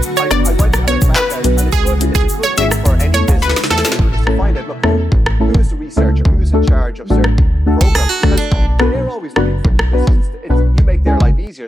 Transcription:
Already playing: ambient pad D3 B3 F#4
0.03 shaker
0.17 synth pluck C#5, shaker
0.30 analog synth bass F#1, synth stab B3 D4 F#4 B4, synth pluck D5, cross-stick, closed hi-hat, shaker
0.45 shaker
0.59 analog synth bass B1, kick, shaker
0.73 cross-stick, shaker
0.87 synth stab B3 D4 F#4 B4, synth pluck C#5, closed hi-hat, shaker
1.01 analog synth bass B1, kick, shaker
1.16 synth pluck B4, clap, shaker
1.30 shaker
1.43 analog synth bass B1, synth stab B3 D4 F#4 B4, closed hi-hat, shaker
1.58 shaker
1.72 analog synth bass C#2, ambient pad E4, synth pluck G#4, kick, shaker
1.86 shaker
2.00 synth stab G#3 C#4 E4 G#4, closed hi-hat, shaker
2.15 analog synth bass C#2, synth pluck G#4, kick, shaker
2.29 shaker
2.43 synth pluck C#5, shaker
2.57 analog synth bass G#1, synth stab G#3 C#4 E4 G#4, synth pluck E5, closed hi-hat, shaker
2.71 cross-stick, shaker
2.85 analog synth bass E2, kick, shaker
3.00 shaker
3.13 synth stab A3 B3 E4 A4, synth pluck C#5, closed hi-hat, shaker
3.28 analog synth bass D2, kick, high timbale, shaker
3.42 synth pluck B4, snare, shaker
3.49 snare
3.56 snare, shaker
3.64 snare
3.70 analog synth bass E2, synth stab A3 B3 E4 A4, synth pluck A4, snare, closed hi-hat, high timbale, shaker
3.78 snare
3.85 snare, shaker
3.92 snare
3.99 analog synth bass A1, kick
4.27 synth stab A3 C#4 E4 A4, cross-stick
4.41 analog synth bass A1
4.83 analog synth bass E2, synth stab A3 C#4 E4 A4, cross-stick
5.12 analog synth bass A1, kick
5.26 cross-stick
5.40 synth stab A3 C#4 E4 A4
5.54 analog synth bass A1, kick
5.96 analog synth bass C#2, synth stab A3 C#4 E4 A4
6.25 analog synth bass D2, kick
6.53 synth stab A3 D4 F#4 A4
6.68 analog synth bass D2, kick
7.09 analog synth bass A1, synth stab A3 D4 F#4 A4
7.24 cross-stick
7.38 analog synth bass D2, kick
7.66 synth stab A3 D4 F#4 A4
7.81 analog synth bass C#2, steel-string acoustic guitar A4, kick
7.95 steel-string acoustic guitar G#4, cross-stick
8.09 steel-string acoustic guitar F#4
8.23 analog synth bass D2, synth stab A3 D4 F#4 A4, kick, cross-stick
8.37 steel-string acoustic guitar D4
8.52 analog synth bass B1, kick
8.79 synth stab B3 D4 F#4 B4, cross-stick
8.94 analog synth bass B1
9.36 analog synth bass F#1, synth stab B3 D4 F#4 B4, cross-stick
9.65 analog synth bass B1, kick
9.79 cross-stick
9.93 synth stab B3 D4 F#4 B4
10.07 analog synth bass B1, kick
10.49 analog synth bass B1, synth stab B3 D4 F#4 B4
10.78 analog synth bass C#2, kick
11.06 synth stab G#3 C#4 E4 G#4
11.20 analog synth bass C#2, kick

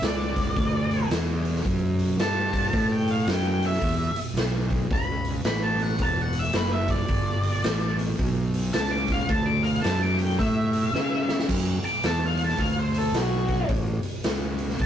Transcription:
0.02 fingered electric bass C#2, lead electric guitar D5, snare, open hi-hat
0.36 kick, snare, open hi-hat
0.57 fingered electric bass D2, kick, open hi-hat
0.91 open hi-hat
1.10 fingered electric bass E2, snare, open hi-hat
1.45 open hi-hat
1.56 snare
1.65 fingered electric bass F#2, kick, open hi-hat
1.99 open hi-hat
2.17 fingered electric bass G2, lead electric guitar A5, snare, open hi-hat
2.53 kick, snare, open hi-hat
2.73 fingered electric bass A2, kick, open hi-hat
2.92 lead electric guitar G5
3.08 lead electric guitar F5, open hi-hat
3.27 fingered electric bass F#2, lead electric guitar G5, snare, open hi-hat
3.48 lead electric guitar G5
3.63 lead electric guitar E5, open hi-hat
3.73 snare
3.82 fingered electric bass E2, kick, open hi-hat
4.15 muted fingered electric bass stroke, open hi-hat
4.34 fingered electric bass B1, snare, open hi-hat
4.71 kick, open hi-hat
4.91 fingered electric bass C#2, lead electric guitar B5, kick, open hi-hat
5.25 open hi-hat
5.44 fingered electric bass A1, lead electric guitar B5, snare, open hi-hat
5.63 lead electric guitar A5
5.79 lead electric guitar F#5, open hi-hat
5.98 fingered electric bass E1, lead electric guitar A5, kick, open hi-hat
6.22 lead electric guitar F#5
6.33 open hi-hat
6.39 lead electric guitar E5
6.53 fingered electric bass F#1, lead electric guitar B4, snare, open hi-hat
6.73 lead electric guitar E5
6.88 lead electric guitar D5, kick, snare, open hi-hat
7.08 fingered electric bass G1, kick, open hi-hat
7.43 open hi-hat
7.64 fingered electric bass A1, snare, open hi-hat
7.99 open hi-hat
8.19 fingered electric bass B1, kick, open hi-hat
8.54 open hi-hat
8.73 fingered electric bass C#2, lead electric guitar A5, snare, open hi-hat
8.91 lead electric guitar D6
9.08 kick, snare, open hi-hat
9.12 lead electric guitar F5
9.28 fingered electric bass D2, lead electric guitar A5, kick, open hi-hat
9.46 lead electric guitar D6
9.63 lead electric guitar F5, open hi-hat
9.82 fingered electric bass F#2, lead electric guitar A5, snare, open hi-hat
10.03 lead electric guitar D6
10.17 lead electric guitar G5, open hi-hat
10.39 fingered electric bass A2, lead electric guitar E5, kick, open hi-hat
10.73 open hi-hat
10.93 fingered electric bass C#3, snare
11.29 snare
11.39 snare
11.48 fingered electric bass F#2, kick, crash
11.83 lead electric guitar D6, muted fingered electric bass stroke, open hi-hat
12.03 fingered electric bass E2, lead electric guitar A5, snare, open hi-hat
12.26 lead electric guitar F5
12.37 open hi-hat
12.45 lead electric guitar A5
12.49 snare
12.58 fingered electric bass D2, lead electric guitar F5, kick, open hi-hat
12.79 lead electric guitar C5
12.94 lead electric guitar A4, open hi-hat
13.13 fingered electric bass B1, snare, open hi-hat
13.17 lead electric guitar F#4
13.48 kick, snare, open hi-hat
13.69 fingered electric bass A1, kick, open hi-hat
14.03 muted fingered electric bass stroke, open hi-hat
14.24 fingered electric bass C#2, snare, open hi-hat
14.59 open hi-hat
14.69 snare
14.79 fingered electric bass B1, lead electric guitar A5, kick, open hi-hat

